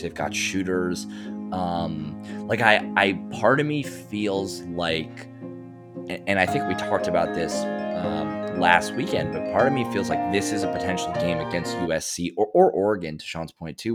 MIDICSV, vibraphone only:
0, 0, Header, 1, 2, 480
1, 0, Start_track
1, 0, Tempo, 518583
1, 193, Time_signature, 3, 2, 24, 8
1, 4030, Tempo, 527704
1, 6910, Tempo, 516351
1, 10965, End_track
2, 0, Start_track
2, 0, Title_t, "Vibraphone"
2, 0, Program_c, 0, 11
2, 5965, Note_on_c, 0, 68, 81
2, 6034, Note_off_c, 0, 68, 0
2, 6080, Note_on_c, 0, 80, 60
2, 6151, Note_off_c, 0, 80, 0
2, 6202, Note_on_c, 0, 75, 59
2, 6272, Note_off_c, 0, 75, 0
2, 6318, Note_on_c, 0, 68, 82
2, 6389, Note_off_c, 0, 68, 0
2, 6435, Note_on_c, 0, 75, 60
2, 6506, Note_off_c, 0, 75, 0
2, 6671, Note_on_c, 0, 68, 95
2, 6743, Note_off_c, 0, 68, 0
2, 6796, Note_on_c, 0, 72, 67
2, 6866, Note_off_c, 0, 72, 0
2, 6911, Note_on_c, 0, 72, 58
2, 6983, Note_off_c, 0, 72, 0
2, 7030, Note_on_c, 0, 68, 75
2, 7103, Note_off_c, 0, 68, 0
2, 7158, Note_on_c, 0, 75, 62
2, 7228, Note_off_c, 0, 75, 0
2, 7276, Note_on_c, 0, 72, 65
2, 7347, Note_off_c, 0, 72, 0
2, 7396, Note_on_c, 0, 68, 78
2, 7467, Note_off_c, 0, 68, 0
2, 7517, Note_on_c, 0, 80, 63
2, 7587, Note_off_c, 0, 80, 0
2, 7637, Note_on_c, 0, 75, 52
2, 7707, Note_off_c, 0, 75, 0
2, 7756, Note_on_c, 0, 68, 89
2, 7826, Note_off_c, 0, 68, 0
2, 7870, Note_on_c, 0, 75, 73
2, 7942, Note_off_c, 0, 75, 0
2, 8114, Note_on_c, 0, 68, 89
2, 8185, Note_off_c, 0, 68, 0
2, 8230, Note_on_c, 0, 72, 69
2, 8303, Note_off_c, 0, 72, 0
2, 8350, Note_on_c, 0, 72, 60
2, 8423, Note_off_c, 0, 72, 0
2, 8472, Note_on_c, 0, 68, 82
2, 8545, Note_off_c, 0, 68, 0
2, 8590, Note_on_c, 0, 75, 70
2, 8663, Note_off_c, 0, 75, 0
2, 8711, Note_on_c, 0, 72, 69
2, 8785, Note_off_c, 0, 72, 0
2, 8835, Note_on_c, 0, 70, 93
2, 8908, Note_off_c, 0, 70, 0
2, 8953, Note_on_c, 0, 84, 70
2, 9026, Note_off_c, 0, 84, 0
2, 9075, Note_on_c, 0, 82, 65
2, 9148, Note_off_c, 0, 82, 0
2, 9201, Note_on_c, 0, 70, 91
2, 9272, Note_off_c, 0, 70, 0
2, 9320, Note_on_c, 0, 82, 82
2, 9391, Note_off_c, 0, 82, 0
2, 9561, Note_on_c, 0, 70, 113
2, 9632, Note_off_c, 0, 70, 0
2, 9680, Note_on_c, 0, 77, 70
2, 9751, Note_off_c, 0, 77, 0
2, 9806, Note_on_c, 0, 77, 70
2, 9875, Note_off_c, 0, 77, 0
2, 9919, Note_on_c, 0, 70, 99
2, 9990, Note_off_c, 0, 70, 0
2, 10036, Note_on_c, 0, 82, 76
2, 10108, Note_off_c, 0, 82, 0
2, 10159, Note_on_c, 0, 77, 74
2, 10230, Note_off_c, 0, 77, 0
2, 10279, Note_on_c, 0, 70, 109
2, 10350, Note_off_c, 0, 70, 0
2, 10397, Note_on_c, 0, 84, 71
2, 10468, Note_off_c, 0, 84, 0
2, 10515, Note_on_c, 0, 82, 73
2, 10586, Note_off_c, 0, 82, 0
2, 10635, Note_on_c, 0, 70, 107
2, 10706, Note_off_c, 0, 70, 0
2, 10752, Note_on_c, 0, 82, 78
2, 10823, Note_off_c, 0, 82, 0
2, 10965, End_track
0, 0, End_of_file